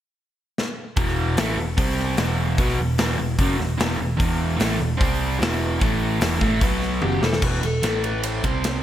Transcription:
0.58 snare
0.97 E1 E2 B2 E3, kick, open hi-hat
1.08 snare
1.37 A1 A2 E3 A3, snare, open hi-hat
1.57 E1 E2 B2
1.77 C2 C3 G3 C4, kick, open hi-hat
1.99 snare
2.17 E1 E2 B2 E3, snare, open hi-hat
2.58 B1 B2 F#3 B3, kick, open hi-hat
2.69 snare
2.78 E1 E2 B2
2.98 E1 E2 B2 E3, snare, open hi-hat
3.19 E1 E2 B2
3.39 F#1 F#2 C#3 F#3, kick, open hi-hat
3.58 E1 E2 B2, snare
3.78 E1 E2 B2 E3, snare, open hi-hat
3.98 E1 E2 B2
4.18 E1 E2 B2 E3, kick, open hi-hat
4.57 A1 A2 E3 A3, snare, open hi-hat
4.78 E1 E2 B2
4.97 C2 C3 G3 C4, kick, open hi-hat
5.39 E1 E2 B2 E3, snare, open hi-hat
5.79 A1 A2 E3 A3, kick, open hi-hat
6.20 E1 E2 B2 E3, snare, open hi-hat
6.40 A1 A2 E3 A3, kick
6.61 B1 B2 F#3 B3, kick, open hi-hat
6.82 snare
7.02 F#1 F#2 C#3 F#3 G4, high tom
7.21 E1 E2 B2 E3 A4, snare
7.33 snare
7.42 E1 E2 B2 E3 B4, kick, crash
7.62 E1 E2 B2 A4, ride
7.82 A1 A2 E3 A3, snare, ride
8.04 B4, ride
8.23 C5, ride
8.44 C2 C3 G3 C4, kick, ride
8.64 snare, ride

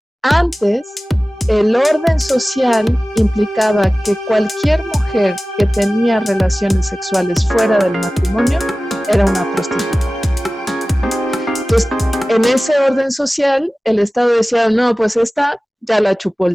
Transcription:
0.30 G4 G5, kick
0.53 open hi-hat
0.97 open hi-hat
1.11 kick
1.41 kick, open hi-hat
1.85 open hi-hat
2.07 kick
2.21 open hi-hat
2.29 open hi-hat
2.73 open hi-hat
2.87 kick
3.17 kick, open hi-hat
3.61 open hi-hat
3.84 kick
4.05 open hi-hat
4.50 open hi-hat
4.64 kick
4.94 kick, open hi-hat
5.38 open hi-hat
5.60 kick
5.74 open hi-hat
5.82 open hi-hat
6.26 open hi-hat
6.40 kick
6.70 kick, open hi-hat
7.14 open hi-hat
7.36 F4 G5, kick, closed hi-hat
7.50 C#4 F4 G#4 A#4 C#5
7.58 C#4 F4 G#4 A#4 C#5, open hi-hat
7.81 cross-stick, closed hi-hat
7.94 C#4 F4 G#4 A#4 F5
8.03 open hi-hat
8.16 kick, closed hi-hat
8.25 closed hi-hat
8.38 C#4 F4 G#4 A#4 C#5
8.47 kick, open hi-hat
8.61 C#4 F4 G#4 A#4 C#5, closed hi-hat
8.69 cross-stick, closed hi-hat
8.91 C#4 F4 G#4 A#4 C#5, snare, open hi-hat
9.05 closed hi-hat
9.13 kick, closed hi-hat
9.27 C#4 F4 G#4 A#4 C#5, open hi-hat
9.35 C#4 F4 G#4 A#4 C#5, open hi-hat
9.57 cross-stick, closed hi-hat
9.71 C#4 F4 G#4 A#4 C#5
9.79 snare, open hi-hat
9.93 kick, closed hi-hat
10.01 closed hi-hat
10.23 kick, snare, open hi-hat
10.37 closed hi-hat
10.45 cross-stick, closed hi-hat
10.67 C#4 F4 G#4 A#4 C#5, snare, open hi-hat
10.81 closed hi-hat
10.89 kick, closed hi-hat
11.03 C4 D#4 G4 G#4 C5
11.11 C4 D#4 G4 G#4 C5, open hi-hat
11.33 cross-stick, closed hi-hat
11.47 C4 D#4 G4 G#4 F5
11.55 open hi-hat
11.69 kick, closed hi-hat
11.78 closed hi-hat
11.91 C4 D#4 G4 G#4 C5
12.00 kick, open hi-hat
12.13 C4 D#4 G4 G#4 C5, closed hi-hat
12.22 cross-stick, closed hi-hat
12.44 C4 D#4 G4 G#4 C5, snare, open hi-hat
12.57 closed hi-hat

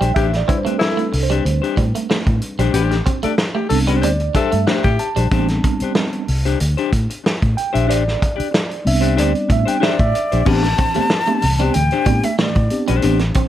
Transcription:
Already playing: G5
0.01 A#1 G3 D4 G4 C5, closed hi-hat
0.14 A1 D4 G4 C5 E5, kick, closed hi-hat
0.33 D5, muted clean electric guitar stroke, snare, closed hi-hat
0.47 G3 C4 D4 E4 B4, muted clean electric guitar stroke, kick, closed hi-hat
0.57 C5
0.65 A3 D4 G4 C5, muted fingered electric bass stroke, closed hi-hat
0.78 E4 A4, snare
0.97 A3, muted clean electric guitar stroke, closed hi-hat
1.13 C2, muted clean electric guitar stroke, open hi-hat
1.23 C5
1.30 G3 D4 G4 C5, closed hi-hat
1.45 D2, muted clean electric guitar stroke, closed hi-hat
1.62 D4 G4 C5, closed hi-hat
1.77 A2 G3, muted clean electric guitar stroke, kick, closed hi-hat
1.95 A3, muted clean electric guitar stroke, closed hi-hat
2.10 A3, muted clean electric guitar stroke, snare
2.27 A2, muted clean electric guitar stroke, kick, closed hi-hat
2.42 closed hi-hat
2.59 A#1 G3 D4 G4 C5, closed hi-hat
2.73 A1 D4 G4 C5, closed hi-hat
2.91 muted clean electric guitar stroke, snare, closed hi-hat
3.06 C4, muted clean electric guitar stroke, kick, closed hi-hat
3.23 A3 D4 G4 A4 D5, muted fingered electric bass stroke, closed hi-hat
3.38 muted clean electric guitar stroke, snare
3.55 A3 G4, muted clean electric guitar stroke
3.69 C2 G3 B3 C4 D4 A4, muted clean electric guitar stroke, open hi-hat
3.87 G3 D4 G4 C5, closed hi-hat
4.02 D2 C5 D5, muted clean electric guitar stroke, closed hi-hat
4.20 muted clean electric guitar stroke, closed hi-hat
4.35 G3 D4 G4 A4 C5 E5, kick, closed hi-hat
4.52 G2 A3, closed hi-hat
4.67 A3 D4 G4 C5, snare
4.83 A2 G4, muted clean electric guitar stroke, kick, closed hi-hat
4.99 A5, muted clean electric guitar stroke, closed hi-hat
5.16 A#1 G3 D4 G4 C5, closed hi-hat
5.31 A1 G3 B3 C4 D4 G4 C5, kick, closed hi-hat
5.48 snare, closed hi-hat
5.64 muted clean electric guitar stroke, kick, closed hi-hat
5.80 D4 G4 C5, muted fingered electric bass stroke, closed hi-hat
5.95 muted clean electric guitar stroke, snare
6.13 muted clean electric guitar stroke, closed hi-hat
6.28 C2, open hi-hat
6.45 D4 G4 C5, closed hi-hat
6.60 D2, closed hi-hat
6.77 D4 G4 C5, closed hi-hat
6.93 A2, kick, closed hi-hat
7.10 muted clean electric guitar stroke, closed hi-hat
7.24 muted clean electric guitar stroke, snare
7.41 A2, muted clean electric guitar stroke, kick, closed hi-hat
7.57 G5, closed hi-hat
7.73 A#1 D4 G4 C5 E5, closed hi-hat
7.87 A1 D4 G4 C5 D5, closed hi-hat
8.08 snare
8.19 muted clean electric guitar stroke, kick, closed hi-hat
8.36 D4 G4 D5, muted fingered electric bass stroke, closed hi-hat
8.51 muted clean electric guitar stroke, snare
8.70 muted clean electric guitar stroke, closed hi-hat
8.85 C2 G3 B3 C4 D4 E5, open hi-hat
9.01 D4 G4 C5, closed hi-hat
9.16 D2 D4 G4 C5 D5, closed hi-hat
9.35 closed hi-hat
9.49 A2 E5, muted clean electric guitar stroke, kick, closed hi-hat
9.66 D4 G4 C5 G5, closed hi-hat
9.80 D4 G4 C5 D5 E5, snare
9.99 A2 E5, kick, closed hi-hat
10.14 muted clean electric guitar stroke, closed hi-hat
10.32 A#1 D4 G4 C5, closed hi-hat
10.45 A1 B3 C4 D4 G4 C5 A5, kick, crash
10.63 muted clean electric guitar stroke, snare, closed hi-hat
10.78 A2 E3 C4, muted clean electric guitar stroke, kick, closed hi-hat
10.94 A3 B3 C4 D4 G4 C5, muted fingered electric bass stroke, closed hi-hat
11.10 muted clean electric guitar stroke, snare
11.27 A3 B3 C4 D4 G4, muted clean electric guitar stroke, closed hi-hat
11.42 C2 A2 E3, muted clean electric guitar stroke, open hi-hat
11.59 G3 B3 C4 D4 G4 C5, closed hi-hat
11.74 D2 A2 E3 G5, muted clean electric guitar stroke, closed hi-hat
11.91 D4 G4 C5, closed hi-hat
12.06 A2 G3 B3 C4 D4 G4, muted clean electric guitar stroke, kick, closed hi-hat
12.23 A3 D4 G4 E5, muted clean electric guitar stroke, closed hi-hat
12.39 A2 E3 A3 D5, muted clean electric guitar stroke, snare
12.55 A2, muted clean electric guitar stroke, kick, closed hi-hat
12.70 B3 C4 D4 G4, closed hi-hat
12.88 A#1 G3 D4 G4 C5, closed hi-hat
13.02 A1 B3 C4 D4 G4 C5, closed hi-hat
13.19 muted clean electric guitar stroke, snare, closed hi-hat
13.34 A2 E3 C4, muted clean electric guitar stroke, kick, closed hi-hat

